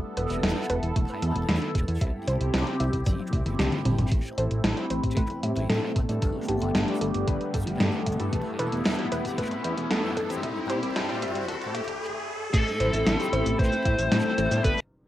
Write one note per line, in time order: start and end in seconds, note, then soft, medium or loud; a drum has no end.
0.00 1.97 B3 medium
0.00 4.08 E4 medium
0.00 1.99 A4 medium
0.17 0.27 E1 medium
0.17 0.42 B4 loud
0.17 closed hi-hat medium
0.30 0.40 E1 medium
0.30 closed hi-hat soft
0.43 0.53 E1 loud
0.43 0.68 E4 medium
0.43 snare loud
0.43 closed hi-hat medium
0.70 0.80 E1 medium
0.70 0.88 B4 loud
0.70 closed hi-hat medium
0.83 0.93 E1 medium
0.83 closed hi-hat soft
0.96 1.06 E1 loud
0.96 1.21 A3 loud
0.96 kick loud
0.96 closed hi-hat medium
1.22 1.32 E2 medium
1.22 1.40 E5 medium
1.22 closed hi-hat medium
1.35 1.45 E1 medium
1.35 closed hi-hat soft
1.48 1.58 E2 loud
1.48 1.67 A3 medium
1.48 snare loud
1.48 closed hi-hat medium
1.62 closed hi-hat soft
1.75 1.85 E1 loud
1.75 2.00 A4 medium
1.75 kick loud
1.75 closed hi-hat medium
1.88 1.98 E2 medium
1.88 closed hi-hat medium
2.01 2.11 C2 loud
2.01 4.10 C4 medium
2.01 4.10 G4 medium
2.01 2.19 E5 medium
2.01 kick loud
2.01 closed hi-hat medium
2.27 2.37 C2 medium
2.27 2.52 C5 loud
2.27 closed hi-hat medium
2.41 2.51 C2 medium
2.41 closed hi-hat medium
2.54 2.64 C2 loud
2.54 2.79 E4 medium
2.54 snare loud
2.54 closed hi-hat medium
2.67 closed hi-hat soft
2.80 2.90 C2 medium
2.80 3.05 E5 medium
2.80 closed hi-hat medium
2.93 3.03 C2 medium
2.93 kick medium
2.93 closed hi-hat medium
3.06 3.16 G1 loud
3.06 3.31 G3 loud
3.06 kick loud
3.06 closed hi-hat medium
3.06 high tom medium
3.20 high tom medium
3.33 3.43 C2 loud
3.33 3.51 E5 medium
3.33 kick loud
3.33 closed hi-hat medium
3.46 3.56 G1 medium
3.46 closed hi-hat medium
3.46 mid tom medium
3.59 3.69 C2 loud
3.59 3.77 G3 medium
3.59 snare loud
3.59 closed hi-hat medium
3.59 mid tom medium
3.72 closed hi-hat soft
3.72 mid tom medium
3.85 3.95 G1 medium
3.85 3.96 C4 medium
3.85 closed hi-hat medium
3.85 mid tom loud
3.98 4.09 G1 medium
3.98 closed hi-hat medium
3.98 mid tom medium
4.12 4.22 A1 loud
4.12 4.23 A3 medium
4.12 10.39 A3 medium
4.12 6.20 C4 medium
4.12 6.20 E4 medium
4.12 kick loud
4.12 closed hi-hat medium
4.12 riser medium
4.38 4.48 A1 medium
4.38 4.74 C4 medium
4.38 4.74 E4 medium
4.38 4.74 A4 loud
4.38 4.63 C5 loud
4.38 closed hi-hat medium
4.51 4.61 A1 medium
4.51 closed hi-hat medium
4.64 4.74 A1 loud
4.64 4.89 E4 medium
4.64 snare loud
4.64 closed hi-hat medium
4.77 5.14 C4 loud
4.77 5.14 E4 medium
4.77 5.14 G4 loud
4.77 closed hi-hat soft
4.91 5.01 A1 medium
4.91 5.09 C5 loud
4.91 closed hi-hat medium
5.04 5.14 A1 medium
5.04 kick medium
5.04 closed hi-hat medium
5.17 5.27 A1 loud
5.17 5.42 A3 loud
5.17 5.40 C4 loud
5.17 5.40 E4 medium
5.17 5.40 B4 loud
5.17 kick loud
5.17 closed hi-hat medium
5.30 closed hi-hat soft
5.43 5.53 A2 medium
5.43 5.52 C4 medium
5.43 5.52 E4 medium
5.43 5.52 G4 medium
5.43 5.62 E5 medium
5.43 closed hi-hat medium
5.56 5.66 A1 medium
5.56 closed hi-hat medium
5.70 5.80 A2 loud
5.70 5.88 A3 medium
5.70 6.06 C4 medium
5.70 6.06 E4 medium
5.70 6.06 A4 loud
5.70 snare loud
5.70 closed hi-hat medium
5.96 6.06 A1 medium
5.96 6.21 A4 medium
5.96 kick loud
5.96 closed hi-hat medium
6.09 6.19 A2 medium
6.09 6.45 G3 loud
6.09 6.45 A3 medium
6.09 6.45 B3 medium
6.09 6.45 D4 medium
6.09 6.45 A4 loud
6.09 closed hi-hat medium
6.22 6.32 G1 loud
6.22 8.31 D3 medium
6.22 8.31 G3 medium
6.22 10.39 B3 medium
6.22 8.31 G4 medium
6.22 6.41 A4 medium
6.22 kick loud
6.22 closed hi-hat medium
6.49 6.58 G1 medium
6.49 6.85 G3 medium
6.49 6.85 A3 medium
6.49 6.85 B3 medium
6.49 6.85 D4 medium
6.49 6.74 G4 loud
6.49 6.85 A4 loud
6.49 closed hi-hat medium
6.62 6.72 G1 medium
6.62 closed hi-hat medium
6.75 6.85 G1 loud
6.75 7.00 B3 medium
6.75 snare loud
6.75 closed hi-hat medium
6.88 7.24 G3 loud
6.88 7.24 A3 medium
6.88 7.24 B3 medium
6.88 7.24 D4 medium
6.88 7.24 G4 loud
6.88 closed hi-hat soft
7.01 7.11 G1 medium
7.01 7.26 A4 medium
7.01 closed hi-hat medium
7.14 7.24 G1 medium
7.14 closed hi-hat medium
7.27 7.37 G1 loud
7.27 7.51 G3 loud
7.27 7.52 G3 loud
7.27 7.51 A3 medium
7.27 7.51 B3 medium
7.27 7.51 D4 medium
7.27 7.51 B4 loud
7.27 kick loud
7.27 closed hi-hat medium
7.41 closed hi-hat soft
7.54 7.64 G2 loud
7.54 7.63 G3 medium
7.54 7.63 A3 medium
7.54 7.63 B3 medium
7.54 7.63 D4 medium
7.54 7.63 G4 medium
7.54 7.72 A4 medium
7.54 kick loud
7.54 closed hi-hat medium
7.67 7.77 G1 medium
7.67 closed hi-hat medium
7.80 7.90 G2 loud
7.80 8.16 G3 medium
7.80 7.98 G3 medium
7.80 8.16 A3 medium
7.80 8.16 B3 medium
7.80 8.16 D4 medium
7.80 8.16 A4 loud
7.80 snare loud
7.80 closed hi-hat medium
8.06 8.16 G1 loud
8.06 8.17 A3 medium
8.06 kick medium
8.06 closed hi-hat medium
8.20 8.30 G2 medium
8.20 8.56 B3 medium
8.20 8.56 E4 medium
8.20 8.56 A4 loud
8.20 closed hi-hat medium
8.33 8.43 E1 loud
8.33 8.44 A3 medium
8.33 11.98 E4 medium
8.33 kick loud
8.33 closed hi-hat medium
8.59 8.69 E1 medium
8.59 8.95 B3 medium
8.59 8.95 E4 medium
8.59 8.95 A4 loud
8.59 8.84 B4 loud
8.59 closed hi-hat medium
8.72 8.82 E1 medium
8.72 closed hi-hat medium
8.85 8.95 E1 loud
8.85 9.10 E4 medium
8.85 snare loud
8.85 closed hi-hat medium
8.98 9.35 B3 loud
8.98 9.35 E4 medium
8.98 9.35 G4 loud
8.98 closed hi-hat soft
9.12 9.22 E1 medium
9.12 9.30 B4 loud
9.12 closed hi-hat medium
9.25 9.35 E1 medium
9.25 kick medium
9.25 closed hi-hat medium
9.38 9.48 E1 loud
9.38 9.63 A3 loud
9.38 9.61 B3 loud
9.38 9.61 E4 medium
9.38 9.61 B4 loud
9.38 kick loud
9.38 closed hi-hat medium
9.51 closed hi-hat soft
9.64 9.74 E2 loud
9.64 9.73 B3 medium
9.64 9.73 E4 medium
9.64 9.73 G4 medium
9.64 9.83 E5 medium
9.64 closed hi-hat medium
9.77 9.87 E1 medium
9.77 closed hi-hat medium
9.90 10.01 E2 loud
9.90 10.09 A3 medium
9.90 10.27 B3 medium
9.90 10.27 E4 medium
9.90 10.27 A4 loud
9.90 snare loud
9.90 closed hi-hat medium
10.17 10.27 E1 medium
10.17 10.42 A4 medium
10.17 kick loud
10.17 closed hi-hat medium
10.30 10.40 E2 medium
10.30 10.66 C4 loud
10.30 10.66 E4 medium
10.30 10.66 G4 loud
10.30 closed hi-hat medium
10.43 10.53 C2 loud
10.43 12.00 G3 medium
10.43 12.00 C4 medium
10.43 10.62 E5 medium
10.43 kick loud
10.43 closed hi-hat medium
10.69 10.80 C2 medium
10.69 11.06 C4 medium
10.69 11.06 E4 medium
10.69 11.06 G4 loud
10.69 10.95 C5 loud
10.69 closed hi-hat medium
10.83 10.93 C2 medium
10.83 closed hi-hat medium
10.96 11.06 C2 loud
10.96 11.21 E4 medium
10.96 snare loud
10.96 closed hi-hat medium
11.09 11.45 C4 loud
11.09 11.45 E4 medium
11.09 11.45 G4 loud
11.09 closed hi-hat soft
11.22 11.32 C2 medium
11.22 11.47 E5 medium
11.22 closed hi-hat medium
11.35 11.45 C2 medium
11.35 closed hi-hat medium
11.48 11.59 C2 loud
11.48 11.73 G3 loud
11.48 11.72 C4 loud
11.48 11.72 E4 medium
11.48 11.72 A4 loud
11.48 kick loud
11.48 closed hi-hat medium
11.48 swell medium
11.62 closed hi-hat soft
11.75 11.85 G1 medium
11.75 11.84 C4 medium
11.75 11.84 E4 medium
11.75 11.84 G4 medium
11.75 11.93 E5 medium
11.75 kick loud
11.75 closed hi-hat medium
11.88 11.98 C2 medium
11.88 closed hi-hat medium
12.54 12.64 A1 loud
12.54 12.65 A3 medium
12.54 14.81 A3 medium
12.54 14.62 C4 medium
12.54 14.62 E4 medium
12.54 13.62 A4 loud
12.54 kick loud
12.54 closed hi-hat medium
12.54 crash loud
12.54 shaker medium
12.67 shaker soft
12.80 12.90 A1 loud
12.80 13.16 C4 medium
12.80 13.16 E4 medium
12.80 13.16 A4 loud
12.80 13.05 C5 loud
12.80 closed hi-hat medium
12.93 13.03 A1 medium
12.93 closed hi-hat medium
12.93 shaker medium
13.06 13.16 A1 loud
13.06 13.31 E4 medium
13.06 snare loud
13.06 closed hi-hat medium
13.06 shaker medium
13.19 13.56 C4 loud
13.19 13.56 E4 medium
13.19 13.56 G4 loud
13.19 closed hi-hat soft
13.19 shaker soft
13.33 13.43 A1 medium
13.33 13.51 C5 loud
13.33 closed hi-hat medium
13.46 13.56 A1 medium
13.46 closed hi-hat medium
13.46 shaker medium
13.59 13.69 A1 loud
13.59 13.84 A3 loud
13.59 13.82 C4 loud
13.59 13.82 E4 medium
13.59 13.82 B4 loud
13.59 14.64 C5 loud
13.59 kick loud
13.59 closed hi-hat medium
13.59 shaker medium
13.72 shaker soft
13.85 13.95 A2 loud
13.85 13.94 C4 medium
13.85 13.94 E4 medium
13.85 13.94 G4 medium
13.85 14.04 E5 medium
13.85 kick loud
13.85 closed hi-hat medium
13.99 14.08 A1 medium
13.99 closed hi-hat medium
13.99 shaker medium
14.12 14.22 A2 loud
14.12 14.30 A3 medium
14.12 14.48 C4 medium
14.12 14.48 E4 medium
14.12 14.48 A4 loud
14.12 snare loud
14.12 closed hi-hat medium
14.12 shaker medium
14.25 shaker soft
14.38 14.48 A1 loud
14.38 14.63 A4 medium
14.38 closed hi-hat medium
14.51 14.61 A2 medium
14.51 14.81 G3 loud
14.51 14.81 A3 medium
14.51 14.81 B3 medium
14.51 14.81 D4 medium
14.51 14.81 A4 loud
14.51 closed hi-hat medium
14.51 shaker medium
14.64 14.74 G1 loud
14.64 14.81 D3 medium
14.64 14.81 G3 medium
14.64 14.81 B3 medium
14.64 14.81 G4 medium
14.64 14.81 A4 medium
14.64 14.81 B4 loud
14.64 kick loud
14.64 closed hi-hat medium
14.64 shaker medium
14.77 shaker soft